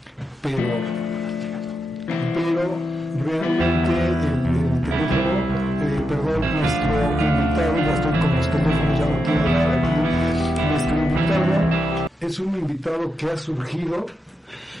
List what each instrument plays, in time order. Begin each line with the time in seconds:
0.57 distorted electric guitar F3 A3 D4
2.08 distorted electric guitar E3 C4 E4
3.41 distorted electric guitar G3 B3 E4
3.58 picked electric bass E2, overdriven electric guitar E3 G3 B3 E4
3.97 picked electric bass E2
4.45 picked electric bass E2
4.83 picked electric bass D2
4.91 overdriven electric guitar E3 G3 B3 E4
5.09 picked electric bass C2, overdriven electric guitar C3 G3 C4 E4, distorted electric guitar G3 C4 E4
5.49 picked electric bass C2
5.97 picked electric bass C2
6.34 picked electric bass A1
6.42 overdriven electric guitar C3 G3 C4 E4
6.61 picked electric bass D2, overdriven electric guitar D3 A3 D4 F4, distorted electric guitar F3
6.82 picked electric bass A1, distorted electric guitar A3
7.01 distorted electric guitar F3
7.10 picked electric bass D2
7.19 overdriven electric guitar D3 A3 D4 F4, distorted electric guitar A3
7.40 distorted electric guitar D4
7.59 distorted electric guitar A3
7.75 overdriven electric guitar D3 A3 D4 F4, distorted electric guitar F3
7.86 picked electric bass B1
7.95 distorted electric guitar F3
8.12 picked electric bass A1, overdriven electric guitar A2 E3 A3 C4 E4, distorted electric guitar E3
8.32 picked electric bass E2, distorted electric guitar C4
8.52 distorted electric guitar E3
8.60 picked electric bass A1
8.69 overdriven electric guitar A2 E3 A3 C4 E4, distorted electric guitar C4
8.89 distorted electric guitar E4
9.08 distorted electric guitar C4
9.25 overdriven electric guitar A2 E3 A3 C4 E4, distorted electric guitar E3
9.36 picked electric bass B1
9.44 picked electric bass E1, overdriven electric guitar E3 G3 B3 E4, distorted electric guitar B3
9.64 distorted electric guitar B3
9.83 picked electric bass B1, distorted electric guitar E4
10.02 overdriven electric guitar E3 G3 B3 E4, distorted electric guitar B3
10.12 picked electric bass E1
10.22 distorted electric guitar E4
10.40 distorted electric guitar G4
10.58 overdriven electric guitar E3 G3 B3 E4, distorted electric guitar E4
10.79 distorted electric guitar B3
10.87 picked electric bass B1
10.97 distorted electric guitar B3
11.14 picked electric bass C2, overdriven electric guitar C3 E3 G3 C4 E4, distorted electric guitar E3
11.34 picked electric bass G2, distorted electric guitar C4
11.54 distorted electric guitar E3
11.62 picked electric bass C2
11.71 overdriven electric guitar C3 E3 G3 C4 E4, distorted electric guitar D4
11.92 distorted electric guitar G4